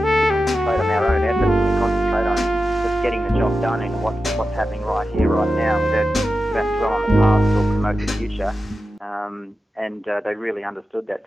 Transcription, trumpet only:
0.03 A4
0.30 G4
0.54 F#4
0.80 A4
0.99 G4
1.26 F#4
1.48 F4
5.28 C5
6.24 A#4
6.53 G#4
6.88 A#4

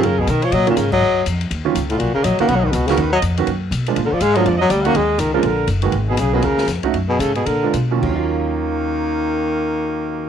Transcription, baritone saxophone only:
0.06 C#3
0.21 B2
0.30 D#3
0.45 F3
0.54 F#3
0.70 A#2
0.78 C#3
0.92 F#3
1.90 A2
1.99 A#2
2.14 C#3
2.25 F#3
2.41 A#3
2.49 B3
2.56 F#3
2.64 D#3
2.72 B2
2.87 C#3
2.98 D#3
3.12 F#3
4.05 D3
4.14 F3
4.22 G#3
4.36 F#3
4.49 F3
4.61 F#3
4.71 G3
4.87 A#3
4.96 G#3
5.20 D#3
5.35 C#3
5.46 D3
6.10 B2
6.20 C#3
6.34 B2
6.44 C#3
7.09 B2
7.20 C#3
7.36 B2
7.46 D3
8.01 D#3

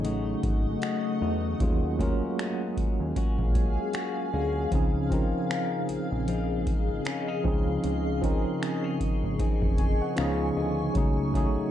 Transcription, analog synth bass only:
Already playing: A1
0.44 G#1
1.22 E2
1.60 D#2
2.22 D#2
2.77 D#2
3.00 D#2
3.39 A#1
4.34 D2
4.72 C#2
5.34 A#1
5.89 A#1
6.12 A#1
6.67 G#1
7.45 C#2
7.84 C#2
8.46 G#1
9.01 G#1
9.24 G#1
9.62 F1
10.18 C#2
10.57 D2
10.95 C#2
11.57 A1

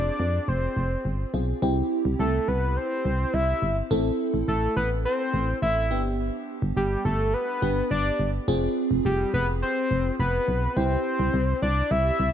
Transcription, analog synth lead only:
Already playing: D5
0.48 C5
2.20 A4
2.48 B4
2.77 C5
3.34 E5
4.48 A4
4.77 B4
5.05 C5
5.62 E5
6.77 G4
7.05 A4
7.34 B4
7.91 D5
9.05 G4
9.34 B4
9.62 C5
10.20 B4
10.77 C5
11.62 D5
11.91 E5

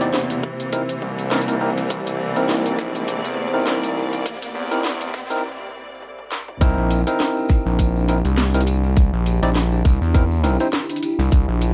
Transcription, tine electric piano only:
0.01 C4 D#4 E4 D5
0.73 C4 D#4 E4 A#4
1.32 C4 D#4 E4 A#4
1.48 C4 D#4 E4 A#4
1.61 C4 D#4 E4 A#4
2.36 C4 D#4 E4 A#4
3.54 C4 D#4 E4 A#4
4.71 C4 D#4 E4 A#4
5.30 C4 D#4 E4 A#4
6.61 C4 D#4 E4 A#4
7.07 C4 D#4 E4 A#4
8.09 C4 D#4 E4 A#4
8.54 C4 D#4 E4 A#4
9.43 C4 D#4 E4 D5
10.15 C4 D#4 E4 A#4
10.44 C4 D#4 E4 A#4
10.60 C4 D#4 E4 C5

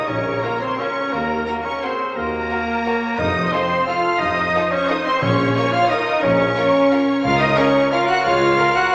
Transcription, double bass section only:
0.09 A#1
1.13 D#2
2.16 D#2
3.19 F2
4.20 F2
5.22 A#1
6.23 A#1
7.25 C#2
8.25 C#2

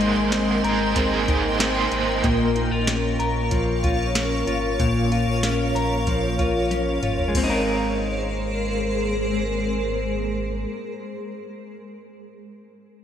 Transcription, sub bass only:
Already playing: G#1
0.17 G#1
0.64 G#1
1.92 G#1
2.24 A#1
2.72 A#1
3.20 A#1
4.47 G#1
4.80 A#1
5.27 A#1
5.75 A#1
7.02 G1
7.35 G#1

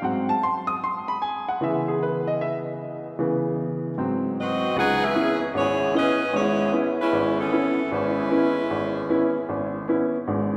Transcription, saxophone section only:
4.40 C4 F#4 B4 D#5
4.79 D#4 G#4 B4 F#5
5.04 C#4 G#4 B4 E5
5.57 B3 E4 G#4 C#5
5.97 C#4 G#4 B4 D#5
6.36 B3 E4 G#4 C#5
7.01 G#3 C#4 E4 B4
7.40 E3 B3 C#4 A4
7.93 G#3 C#4 E4 B4

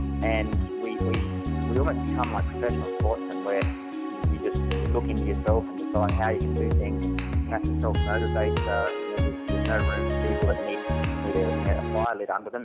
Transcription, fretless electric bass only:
Already playing: C#2
0.53 F#2
1.00 F#2
1.46 D#2
2.69 D#2
4.24 D#2
4.54 C#2
5.48 F#2
5.95 F#2
6.40 D#2
7.02 A#1
7.33 D#2
7.64 D#2
9.18 D#2
9.49 C#2
10.42 D#2
10.89 D#2
11.35 D#2

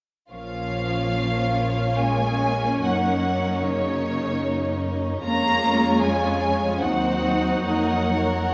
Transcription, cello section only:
0.31 F3
1.99 G#3
2.82 F#3
3.64 C#3
5.25 A#3
6.03 G#3
6.83 F#3
7.66 F#3

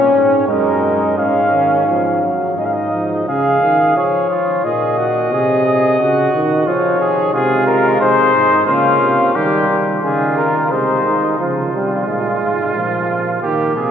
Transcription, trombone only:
Already playing: C#4
0.48 G#3
1.18 G#3
1.52 D#3
1.88 F3
2.23 F#3
2.58 G#3
2.93 F3
7.33 G#3
8.67 A#3
9.35 G3
10.03 D#3
10.71 G#3
11.40 F3
11.74 G3
12.07 G#3
12.75 F3
13.42 A#3

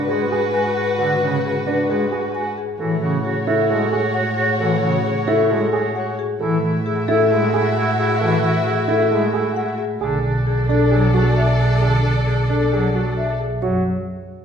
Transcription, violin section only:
Already playing: F#4 B4
2.79 F#4 C#5
6.41 F#4 E5
10.01 A4 D5

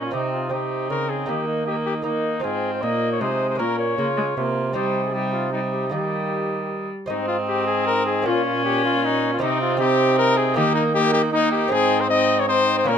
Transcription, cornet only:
0.05 F4
0.14 D#4
0.33 F4
0.52 G4
0.90 A#4
1.10 G#4
1.28 G4
1.47 D#4
1.67 G4
1.86 G4
2.05 D#4
2.43 G#4
2.73 C5
2.82 D#5
3.12 C#5
3.21 C5
3.50 C5
3.59 A#4
3.79 C#5
4.75 C5
5.04 G#4
5.13 G4
5.33 F4
5.52 D#4
5.73 G4
5.93 G4
7.10 D#4
7.28 F4
7.48 G4
7.67 G#4
7.87 A#4
8.06 G#4
8.26 F4
8.45 F4
8.65 G4
8.85 F4
9.05 D#4
9.33 F4
9.42 D#4
9.62 F4
9.80 G4
10.19 A#4
10.37 G#4
10.57 G4
10.75 D#4
10.95 G4
11.14 G4
11.34 D#4
11.52 G4
11.72 G#4
12.00 C5
12.10 D#5
12.40 C#5
12.49 C5
12.79 C5
12.88 A#4

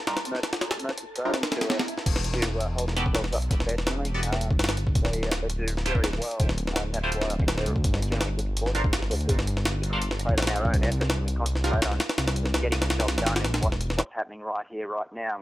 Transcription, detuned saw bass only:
2.06 E1
3.32 B1
3.51 E1
4.59 G1
4.95 D1
6.40 D1
7.66 D2
7.84 G1
9.11 D2
9.29 G1
10.38 A#1
10.74 C2
12.18 C2
13.18 G1
13.45 A#1
13.63 E1

